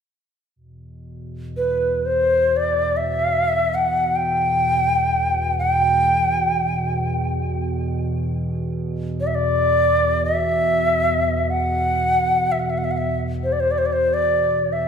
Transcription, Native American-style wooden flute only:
1.57 2.07 B4 medium
2.06 2.58 C5 medium
2.56 2.98 D5 medium
2.97 3.76 E5 medium
3.74 4.17 F#5 medium
4.16 5.58 G5 medium
5.59 7.29 G5 medium
9.20 9.28 D5 medium
9.27 9.36 E5 medium
9.35 10.24 D5 medium
10.25 11.52 E5 medium
11.50 12.53 F#5 medium
12.52 12.61 E5 medium
12.59 12.71 F#5 medium
12.70 12.79 E5 medium
12.78 12.86 F#5 medium
12.84 12.93 E5 medium
12.91 12.99 F#5 medium
12.97 13.18 E5 medium
13.44 13.54 C5 soft
13.52 13.61 D5 medium
13.60 13.72 C5 medium
13.71 13.80 D5 medium
13.78 13.87 C5 medium
13.86 13.94 D5 medium
13.93 14.15 C5 medium
14.14 14.74 D5 medium
14.73 14.87 E5 medium

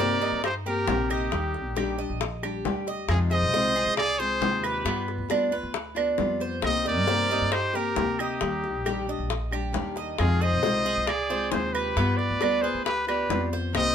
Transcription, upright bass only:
0.00 0.30 G2 medium
0.32 0.85 G2 medium
0.88 1.30 A#1 medium
1.32 1.64 D#2 loud
1.64 2.07 A#1 medium
2.10 2.62 A#1 medium
2.65 3.07 D2 medium
3.08 3.43 F2 loud
3.42 3.84 C2 medium
3.86 4.39 C2 medium
4.41 4.84 D#2 medium
4.85 5.20 G2 loud
5.18 5.61 D2 medium
5.63 6.16 D2 medium
6.19 6.61 F2 medium
6.63 6.97 C2 loud
6.97 7.39 G2 medium
7.41 7.94 G2 medium
7.96 8.39 D2 medium
8.41 8.75 D#2 loud
8.75 9.17 A#1 medium
9.19 9.72 A#1 medium
9.75 10.17 D#2 medium
10.19 10.54 F2 loud
10.53 10.95 C2 medium
10.97 11.50 C2 medium
11.53 11.95 D#2 medium
11.97 12.32 G2 loud
12.30 12.73 D2 medium
12.74 13.27 D2 medium
13.29 13.72 F2 medium
13.75 13.95 C2 loud

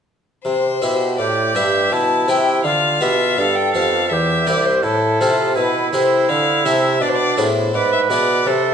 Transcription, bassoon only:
0.45 0.80 C3 soft
0.82 1.21 B2 soft
1.19 1.55 A2 medium
1.55 1.91 G2 soft
1.92 2.27 B2 soft
2.28 2.64 C3 soft
2.64 3.00 D3 soft
3.02 3.37 B2 soft
3.38 3.74 G2 medium
3.75 4.11 F2 soft
4.11 4.47 E2 soft
4.48 4.86 C2 soft
4.84 5.22 A2 medium
5.21 5.59 C3 soft
5.57 5.92 B2 medium
5.93 6.28 C3 soft
6.29 6.67 D3 soft
6.65 7.03 C3 medium
7.01 7.37 B2 medium
7.38 7.73 A2 soft
7.74 8.10 G#2 medium
8.10 8.48 B2 soft
8.46 8.74 C3 medium

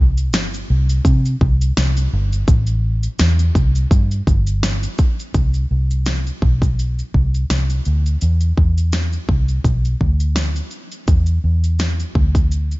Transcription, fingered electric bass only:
0.00 0.34 C2 medium
0.34 0.63 G1 medium
0.70 0.99 C2 medium
1.05 1.34 C3 medium
1.41 1.70 C2 medium
1.77 2.06 C2 medium
2.13 2.42 G1 medium
2.48 3.07 A1 loud
3.20 3.49 E2 medium
3.55 3.85 C2 medium
3.91 4.20 G2 loud
4.27 4.86 G1 medium
5.35 5.64 C2 medium
5.71 6.29 C2 medium
6.42 7.01 B1 medium
7.14 7.43 C2 medium
7.50 7.79 C2 medium
7.87 8.15 D2 medium
8.22 8.51 E2 loud
8.58 9.16 E2 medium
9.29 9.58 C2 medium
9.64 9.94 B1 medium
10.01 10.59 D2 medium
11.08 11.37 E2 medium
11.44 12.02 E2 medium
12.15 12.74 D2 medium

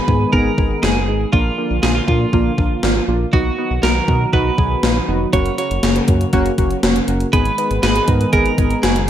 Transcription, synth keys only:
0.08 0.27 B3 medium
0.08 0.27 D#4 medium
0.08 0.27 G#4 medium
0.33 0.52 B3 loud
0.33 0.52 D#4 medium
0.33 0.52 G#4 loud
0.58 0.77 B3 medium
0.58 0.77 D#4 medium
0.58 0.77 G#4 medium
0.83 1.01 B3 medium
0.83 1.01 D#4 medium
0.83 1.01 G#4 medium
1.08 1.26 B3 medium
1.08 1.26 D#4 medium
1.08 1.27 G#4 medium
1.33 1.51 A#3 medium
1.33 1.51 D4 medium
1.33 1.51 F4 loud
1.58 1.77 A#3 medium
1.58 1.77 D4 medium
1.58 1.77 F4 medium
1.83 2.02 A#3 medium
1.83 2.02 D4 medium
1.83 2.02 F4 medium
2.08 2.27 A#3 medium
2.08 2.27 D4 medium
2.08 2.27 F4 medium
2.33 2.52 A#3 medium
2.33 2.52 D4 medium
2.33 2.52 F4 loud
2.58 2.77 A#3 medium
2.58 2.77 D4 medium
2.58 2.77 F4 medium
2.83 3.02 A#3 medium
2.83 3.02 D4 medium
2.83 3.02 F4 loud
3.08 3.27 A#3 medium
3.08 3.27 D4 medium
3.08 3.27 F4 medium
3.33 3.52 B3 medium
3.33 3.52 D#4 medium
3.33 3.52 F#4 loud
3.58 3.77 B3 medium
3.58 3.77 D#4 medium
3.58 3.77 F#4 medium
3.83 4.02 B3 medium
3.83 4.01 D#4 medium
3.83 4.01 F#4 medium
4.08 4.27 B3 medium
4.08 4.27 D#4 medium
4.08 4.27 F#4 medium
4.33 4.52 B3 loud
4.33 4.52 D#4 medium
4.33 4.52 F#4 loud
4.58 4.77 B3 medium
4.58 4.77 D#4 medium
4.58 4.77 G#4 medium
4.83 5.02 B3 medium
4.83 5.02 D#4 medium
4.83 5.02 F4 medium
5.08 5.27 B3 medium
5.08 5.27 D#4 medium
5.08 5.27 F#4 medium
5.33 5.52 A#3 loud
5.33 5.51 C#4 medium
5.33 5.51 F#4 loud
5.58 5.76 A#3 medium
5.58 5.77 C#4 medium
5.58 5.76 F#4 medium
5.83 6.02 A#3 medium
5.83 6.02 C#4 medium
5.83 6.02 G#4 medium
6.08 6.27 A#3 medium
6.08 6.27 C#4 medium
6.08 6.27 F#4 medium
6.33 6.51 A#3 loud
6.33 6.51 C#4 loud
6.33 6.51 F#4 loud
6.58 6.77 A#3 medium
6.58 6.77 C#4 medium
6.58 6.77 F#4 loud
6.83 7.02 A#3 medium
6.83 7.02 C#4 medium
6.83 7.02 F#4 loud
7.08 7.26 A#3 medium
7.08 7.26 C#4 medium
7.08 7.26 F#4 medium
7.33 7.51 B3 medium
7.33 7.51 D#4 medium
7.33 7.51 G#4 loud
7.58 7.77 B3 medium
7.58 7.76 D#4 medium
7.58 7.77 B4 medium
7.83 8.01 B3 medium
7.83 8.01 D#4 medium
7.83 8.01 G#4 medium
8.08 8.26 B3 medium
8.08 8.27 D#4 medium
8.08 8.26 A#4 medium
8.33 8.51 B3 loud
8.33 8.51 D#4 medium
8.33 8.51 G#4 loud
8.58 8.76 B3 medium
8.58 8.76 D#4 medium
8.58 8.76 G#4 medium
8.83 9.01 B3 medium
8.83 9.01 D#4 medium
8.83 9.01 F#4 medium

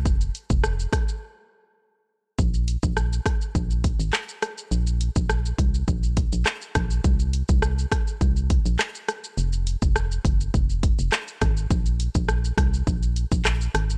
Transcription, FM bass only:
0.05 0.31 F1 loud
0.50 0.87 F1 medium
2.39 2.77 A#1 loud
2.83 3.20 A#1 loud
3.55 3.94 A#1 loud
4.00 4.11 G#1 medium
4.71 5.10 A#1 loud
5.16 5.53 A#1 medium
5.59 5.84 C2 loud
5.88 6.27 A#1 loud
6.33 6.45 A#1 medium
6.75 7.01 A#1 medium
7.04 7.43 C2 loud
7.49 7.86 C2 loud
8.21 8.60 C2 loud
8.66 8.77 A#1 medium
9.38 9.76 F1 loud
9.82 10.19 F1 medium
10.25 10.50 F#1 loud
10.54 10.93 F1 loud
10.99 11.11 F1 loud
11.42 11.67 G#1 loud
11.71 12.09 A#1 loud
12.15 12.52 A#1 loud
12.58 12.83 C2 medium
12.87 13.26 A#1 loud
13.32 13.69 A#1 medium
13.75 13.97 G#1 medium

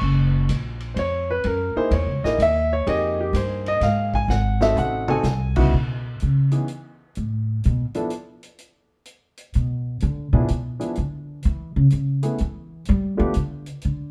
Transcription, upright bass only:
0.02 0.48 F#1 medium
0.49 0.95 A#1 medium
0.96 1.43 F2 medium
1.44 1.74 F#2 medium
1.76 muted upright bass stroke soft
1.91 2.08 E2 medium
2.07 2.23 C#2 medium
2.23 2.38 A#1 medium
2.38 2.85 D#2 medium
2.87 3.33 F2 medium
3.33 3.80 G2 medium
3.81 4.28 G#2 medium
4.28 4.75 G#1 medium
4.76 5.23 A1 medium
5.23 5.70 C2 medium
5.73 6.17 B2 medium
6.22 6.53 C#3 medium
7.17 7.61 A2 medium
7.65 7.84 B2 medium
9.55 9.99 B2 medium
10.02 10.32 D3 medium
10.33 10.48 B2 medium
10.50 10.80 B2 medium
10.98 11.41 D3 medium
11.45 11.76 E3 medium
11.76 11.91 C#3 medium
11.93 12.23 C#3 medium
12.41 12.84 E3 medium
12.89 13.19 G3 loud
13.19 13.34 E3 loud
13.36 13.66 D3 medium
13.85 14.11 D3 medium

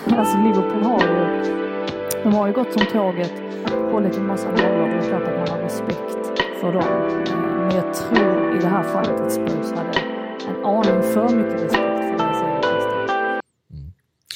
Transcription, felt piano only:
0.06 0.65 G3 medium
0.06 0.66 D4 medium
0.06 0.67 E4 medium
0.11 0.68 A4 medium
0.11 0.68 B4 medium
0.96 2.13 G3 medium
0.96 2.14 D4 medium
0.96 2.15 E4 medium
1.01 2.15 A4 medium
1.01 2.16 B4 medium
3.65 4.24 A3 medium
3.65 4.24 E4 medium
3.65 4.25 G4 medium
3.69 4.26 B4 medium
3.69 4.27 C5 medium
4.54 5.71 A3 medium
4.54 5.72 E4 medium
4.54 5.73 G4 medium
4.59 5.73 B4 medium
4.59 5.74 D5 loud
6.79 7.91 E3 medium
6.79 7.92 E4 medium
6.79 7.93 F#4 medium
6.83 7.93 G4 medium
6.83 7.94 D5 loud
8.12 9.03 E3 medium
8.12 9.03 E4 medium
8.12 9.05 F#4 medium
8.17 9.04 G4 medium
8.17 9.07 D5 loud
9.02 10.49 A3 medium
9.02 10.50 E4 medium
9.02 10.50 G4 medium
9.07 10.51 B4 medium
9.07 10.52 C5 medium
10.81 11.40 A3 medium
10.81 11.41 E4 medium
10.81 11.41 G4 medium
10.86 11.42 B4 medium
10.86 11.43 C5 loud
11.70 12.87 A3 medium
11.70 12.88 E4 medium
11.70 12.89 G4 medium
11.75 12.89 B4 medium
11.75 12.90 D5 medium

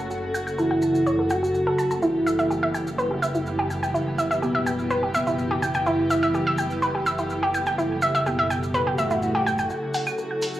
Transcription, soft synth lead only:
0.58 1.32 E4 medium
1.30 1.93 F#4 medium
2.02 2.89 E4 loud
4.42 5.05 B3 medium
5.14 5.77 B3 medium
5.86 6.73 E4 loud
8.26 9.00 B3 medium
8.98 9.61 A3 medium
9.70 10.57 C#4 loud

